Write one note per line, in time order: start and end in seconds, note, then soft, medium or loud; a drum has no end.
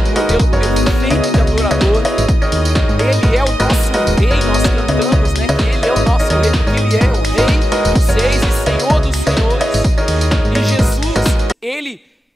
0.00 0.13 G#3 medium
0.00 1.58 B3 medium
0.00 0.12 D#4 medium
0.00 0.13 F#4 medium
0.00 1.58 F#4 medium
0.00 0.13 G#4 medium
0.00 0.13 A#4 medium
0.00 0.13 B4 medium
0.00 0.13 D#5 loud
0.00 11.53 D#5 medium
0.00 1.10 A#5 medium
0.00 11.53 D#6 medium
0.05 closed hi-hat soft
0.05 tambourine soft
0.16 0.34 G#3 medium
0.16 0.34 F#4 medium
0.16 0.34 G#4 medium
0.16 0.34 A#4 medium
0.16 0.34 B4 medium
0.16 0.34 D#5 loud
0.16 open hi-hat loud
0.29 0.37 D#1 medium
0.29 closed hi-hat medium
0.29 tambourine medium
0.39 kick loud
0.39 closed hi-hat medium
0.39 tambourine medium
0.53 0.78 F#1 loud
0.53 0.84 G#3 medium
0.53 0.84 F#4 medium
0.53 0.84 G#4 medium
0.53 0.84 A#4 medium
0.53 0.84 B4 medium
0.53 0.84 C#5 medium
0.53 tambourine soft
0.63 open hi-hat loud
0.76 1.07 G#1 loud
0.76 closed hi-hat medium
0.76 tambourine medium
0.86 1.04 F#4 medium
0.86 1.04 G#4 medium
0.86 1.04 A#4 medium
0.86 1.04 B4 medium
0.86 1.04 C#5 loud
0.86 kick loud
0.86 snare loud
0.86 closed hi-hat medium
0.86 tambourine medium
1.00 tambourine soft
1.10 1.21 C#2 loud
1.10 1.22 C#3 medium
1.10 1.22 E4 medium
1.10 1.22 G#4 medium
1.10 1.22 B4 medium
1.10 1.22 C#5 medium
1.10 1.22 D#5 medium
1.10 open hi-hat loud
1.24 closed hi-hat medium
1.24 tambourine medium
1.34 1.66 C#2 loud
1.34 1.46 C#3 medium
1.34 1.46 E4 medium
1.34 1.46 G#4 medium
1.34 1.46 B4 medium
1.34 1.46 C#5 medium
1.34 1.46 D#5 medium
1.34 kick loud
1.34 closed hi-hat medium
1.34 tambourine medium
1.47 closed hi-hat soft
1.47 tambourine soft
1.58 finger snap medium
1.58 open hi-hat loud
1.71 1.79 C#2 loud
1.71 2.02 C#3 medium
1.71 2.02 E4 medium
1.71 2.02 G#4 medium
1.71 2.02 B4 medium
1.71 2.02 C#5 medium
1.71 2.02 D#5 medium
1.71 closed hi-hat medium
1.71 tambourine medium
1.81 kick loud
1.81 snare loud
1.81 closed hi-hat medium
1.81 tambourine medium
1.94 closed hi-hat soft
1.94 tambourine soft
2.05 2.23 E4 loud
2.05 2.23 G#4 medium
2.05 2.23 B4 medium
2.05 2.23 C#5 medium
2.05 2.23 D#5 loud
2.05 open hi-hat loud
2.18 2.26 G#1 medium
2.18 closed hi-hat medium
2.18 tambourine medium
2.28 3.90 D#4 medium
2.28 kick loud
2.28 closed hi-hat medium
2.28 tambourine medium
2.42 2.73 D#3 medium
2.42 2.73 D#4 medium
2.42 2.73 G#4 medium
2.42 2.73 A#4 medium
2.42 2.73 C#5 medium
2.42 2.73 D#5 medium
2.42 tambourine soft
2.52 2.84 D#2 medium
2.52 open hi-hat loud
2.65 closed hi-hat medium
2.65 tambourine medium
2.75 2.93 D#3 medium
2.75 2.93 D#4 medium
2.75 2.93 G#4 medium
2.75 2.93 A#4 medium
2.75 2.93 C#5 medium
2.75 2.93 D#5 loud
2.75 kick loud
2.75 snare loud
2.75 closed hi-hat medium
2.75 tambourine medium
2.89 3.19 G#2 loud
2.89 tambourine soft
2.99 3.11 G#3 medium
2.99 3.11 D#4 medium
2.99 3.11 G#4 medium
2.99 3.11 A#4 medium
2.99 3.11 C#5 medium
2.99 3.11 D#5 medium
2.99 finger snap medium
2.99 open hi-hat loud
3.13 closed hi-hat medium
3.13 tambourine medium
3.23 3.55 G#1 loud
3.23 3.35 G#3 medium
3.23 3.35 F#4 medium
3.23 5.36 F#4 medium
3.23 3.35 G#4 medium
3.23 3.35 A#4 medium
3.23 3.35 B4 medium
3.23 3.35 D#5 medium
3.23 kick loud
3.23 closed hi-hat medium
3.23 tambourine medium
3.36 4.88 A#5 medium
3.36 closed hi-hat soft
3.36 tambourine soft
3.47 finger snap medium
3.47 open hi-hat loud
3.55 5.36 B3 medium
3.60 3.68 G#1 loud
3.60 3.91 G#3 medium
3.60 3.91 F#4 medium
3.60 3.91 G#4 medium
3.60 3.91 A#4 medium
3.60 3.91 B4 medium
3.60 3.91 D#5 medium
3.60 closed hi-hat medium
3.60 tambourine medium
3.70 kick loud
3.70 snare loud
3.70 closed hi-hat medium
3.70 tambourine medium
3.83 closed hi-hat soft
3.83 tambourine soft
3.94 4.12 G#3 loud
3.94 4.12 F#4 medium
3.94 4.12 G#4 medium
3.94 4.12 A#4 medium
3.94 4.12 B4 medium
3.94 4.12 D#5 loud
3.94 open hi-hat loud
4.07 4.15 D#1 medium
4.07 closed hi-hat medium
4.07 tambourine medium
4.17 kick loud
4.17 closed hi-hat medium
4.17 tambourine medium
4.31 4.56 F#1 loud
4.31 4.62 G#3 medium
4.31 4.62 F#4 medium
4.31 4.62 G#4 medium
4.31 4.62 A#4 medium
4.31 4.62 B4 medium
4.31 4.62 C#5 medium
4.31 tambourine soft
4.41 open hi-hat loud
4.54 4.84 G#1 loud
4.54 closed hi-hat medium
4.54 tambourine medium
4.64 4.82 F#4 medium
4.64 4.82 G#4 medium
4.64 4.82 A#4 medium
4.64 4.82 B4 medium
4.64 4.83 C#5 loud
4.64 kick loud
4.64 snare loud
4.64 closed hi-hat medium
4.64 tambourine medium
4.78 tambourine soft
4.88 4.98 C#2 loud
4.88 5.00 C#3 medium
4.88 5.00 E4 medium
4.88 5.00 G#4 medium
4.88 5.00 B4 medium
4.88 5.00 C#5 medium
4.88 5.00 D#5 medium
4.88 open hi-hat loud
5.02 closed hi-hat medium
5.02 tambourine medium
5.12 5.44 C#2 loud
5.12 5.24 C#3 medium
5.12 5.24 E4 medium
5.12 5.24 G#4 medium
5.12 5.24 B4 medium
5.12 5.24 C#5 medium
5.12 5.24 D#5 medium
5.12 kick loud
5.12 closed hi-hat medium
5.12 tambourine medium
5.25 closed hi-hat soft
5.25 tambourine soft
5.36 finger snap medium
5.36 open hi-hat loud
5.49 5.57 C#2 loud
5.49 5.80 C#3 medium
5.49 5.80 E4 medium
5.49 5.80 G#4 medium
5.49 5.80 B4 medium
5.49 5.80 C#5 medium
5.49 5.80 D#5 loud
5.49 closed hi-hat soft
5.49 tambourine medium
5.59 kick loud
5.59 snare loud
5.59 closed hi-hat medium
5.59 tambourine medium
5.72 closed hi-hat soft
5.72 tambourine soft
5.83 6.01 E4 medium
5.83 6.01 G#4 medium
5.83 6.01 B4 medium
5.83 6.01 C#5 medium
5.83 6.01 D#5 loud
5.83 open hi-hat loud
5.96 6.04 G#1 medium
5.96 closed hi-hat medium
5.96 tambourine medium
6.06 7.68 D#4 medium
6.06 kick loud
6.06 closed hi-hat medium
6.06 tambourine medium
6.20 6.28 D#3 medium
6.20 6.28 D#4 medium
6.20 6.28 G#4 medium
6.20 6.28 A#4 medium
6.20 6.28 C#5 medium
6.20 6.28 D#5 medium
6.20 tambourine soft
6.30 6.62 D#2 medium
6.30 6.64 D#3 medium
6.30 6.64 D#4 medium
6.30 6.64 G#4 medium
6.30 6.64 A#4 medium
6.30 6.64 C#5 medium
6.30 6.64 D#5 medium
6.30 open hi-hat loud
6.43 closed hi-hat medium
6.43 tambourine medium
6.53 kick loud
6.53 snare loud
6.53 closed hi-hat medium
6.53 tambourine medium
6.67 6.97 G#2 loud
6.67 6.76 D#3 medium
6.67 6.76 D#4 medium
6.67 6.76 G#4 medium
6.67 6.76 A#4 medium
6.67 6.76 C#5 medium
6.67 6.76 D#5 medium
6.67 tambourine soft
6.77 finger snap medium
6.77 open hi-hat loud
6.91 closed hi-hat medium
6.91 tambourine medium
7.01 7.33 G#1 loud
7.01 7.13 G#3 medium
7.01 9.14 F#4 medium
7.01 7.13 F#4 medium
7.01 7.13 G#4 medium
7.01 7.13 A#4 medium
7.01 7.13 B4 medium
7.01 7.13 D#5 medium
7.01 kick loud
7.01 closed hi-hat medium
7.01 tambourine medium
7.14 closed hi-hat soft
7.14 tambourine soft
7.25 finger snap medium
7.25 open hi-hat loud
7.25 ride medium
7.38 7.46 G#1 loud
7.38 7.69 G#3 medium
7.38 7.69 F#4 medium
7.38 7.69 G#4 medium
7.38 7.69 A#4 medium
7.38 7.69 B4 medium
7.38 7.69 D#5 loud
7.38 closed hi-hat soft
7.38 tambourine medium
7.46 9.14 B3 medium
7.46 kick loud
7.46 snare loud
7.46 closed hi-hat medium
7.46 tambourine medium
7.61 closed hi-hat soft
7.61 tambourine soft
7.72 7.89 G#3 medium
7.72 7.89 F#4 medium
7.72 7.89 G#4 medium
7.72 7.89 A#4 medium
7.72 7.89 B4 medium
7.72 7.89 D#5 loud
7.72 open hi-hat loud
7.72 ride medium
7.85 7.93 D#1 medium
7.85 closed hi-hat medium
7.85 tambourine medium
7.95 kick loud
7.95 closed hi-hat medium
7.95 tambourine medium
8.09 8.34 F#1 loud
8.09 8.40 G#3 medium
8.09 8.40 F#4 medium
8.09 8.40 G#4 medium
8.09 8.40 A#4 medium
8.09 8.40 B4 medium
8.09 8.40 C#5 medium
8.09 tambourine soft
8.19 open hi-hat loud
8.19 ride medium
8.32 8.62 G#1 loud
8.32 closed hi-hat medium
8.32 tambourine medium
8.42 8.60 F#4 medium
8.42 8.60 G#4 medium
8.42 8.60 A#4 medium
8.42 8.60 B4 medium
8.42 8.60 C#5 loud
8.42 kick loud
8.42 snare loud
8.42 closed hi-hat medium
8.42 tambourine medium
8.56 tambourine soft
8.66 8.76 C#2 loud
8.66 8.78 C#3 medium
8.66 8.78 E4 medium
8.66 8.78 G#4 medium
8.66 8.78 B4 medium
8.66 8.78 C#5 medium
8.66 8.78 D#5 medium
8.66 open hi-hat loud
8.66 ride medium
8.79 closed hi-hat medium
8.79 tambourine medium
8.90 9.22 C#2 loud
8.90 9.02 C#3 medium
8.90 9.02 E4 medium
8.90 9.02 G#4 medium
8.90 9.02 B4 medium
8.90 9.02 C#5 medium
8.90 9.02 D#5 medium
8.90 kick loud
8.90 closed hi-hat medium
8.90 tambourine medium
9.03 closed hi-hat soft
9.03 tambourine soft
9.14 finger snap medium
9.14 open hi-hat loud
9.14 ride medium
9.27 9.35 C#2 loud
9.27 9.58 C#3 medium
9.27 9.58 E4 medium
9.27 9.58 G#4 medium
9.27 9.58 B4 medium
9.27 9.58 C#5 medium
9.27 9.58 D#5 loud
9.27 closed hi-hat medium
9.27 tambourine medium
9.37 kick loud
9.37 snare loud
9.37 closed hi-hat medium
9.37 tambourine medium
9.50 closed hi-hat soft
9.50 tambourine soft
9.61 9.78 E4 medium
9.61 9.78 G#4 medium
9.61 9.78 B4 medium
9.61 9.78 C#5 medium
9.61 9.78 D#5 loud
9.61 open hi-hat loud
9.61 ride medium
9.74 9.82 G#1 loud
9.74 closed hi-hat medium
9.74 tambourine medium
9.84 11.46 D#4 medium
9.84 kick loud
9.84 closed hi-hat medium
9.84 tambourine medium
9.96 10.29 D#3 medium
9.96 10.29 D#4 medium
9.96 10.29 G#4 medium
9.96 10.29 A#4 medium
9.96 11.46 C#5 medium
9.96 10.29 C#5 medium
9.96 10.29 D#5 medium
9.96 tambourine soft
10.08 10.40 D#2 medium
10.08 open hi-hat loud
10.08 ride medium
10.21 closed hi-hat medium
10.21 tambourine medium
10.31 10.49 D#3 medium
10.31 10.49 D#4 medium
10.31 10.49 G#4 medium
10.31 10.49 A#4 medium
10.31 10.49 C#5 medium
10.31 10.49 D#5 loud
10.31 kick loud
10.31 snare loud
10.31 closed hi-hat medium
10.31 tambourine medium
10.45 10.75 G#2 loud
10.45 tambourine soft
10.55 10.67 G#3 medium
10.55 10.67 D#4 medium
10.55 10.67 G#4 medium
10.55 10.67 A#4 medium
10.55 10.67 C#5 medium
10.55 10.67 D#5 loud
10.55 finger snap medium
10.55 open hi-hat loud
10.55 ride medium
10.68 closed hi-hat medium
10.68 tambourine medium
10.79 11.11 G#1 loud
10.79 10.91 G#3 medium
10.79 10.91 F#4 medium
10.79 11.53 F#4 medium
10.79 10.91 G#4 medium
10.79 10.91 A#4 medium
10.79 10.91 B4 medium
10.79 10.91 D#5 medium
10.79 kick loud
10.79 closed hi-hat medium
10.79 tambourine medium
10.92 closed hi-hat soft
10.92 tambourine soft
11.03 finger snap medium
11.03 open hi-hat loud
11.03 ride medium
11.16 11.24 G#1 loud
11.16 11.47 G#3 medium
11.16 11.47 F#4 medium
11.16 11.47 G#4 medium
11.16 11.47 A#4 medium
11.16 11.47 B4 medium
11.16 11.47 D#5 loud
11.16 closed hi-hat medium
11.16 tambourine medium
11.26 kick loud
11.26 snare loud
11.26 closed hi-hat medium
11.26 tambourine medium
11.39 closed hi-hat soft
11.39 tambourine soft